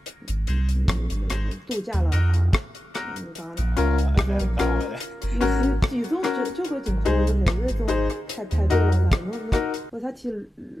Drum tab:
HH |xxxxxxxxxxxxxxxx|xxxxxxxxxxxxxxxx|xxxxxxxxxxxxxxxx|
SD |----r-r-----r-r-|----r-r-----r-r-|----r-------r-r-|
BD |----o-------o---|----o-------o---|----o-------o-o-|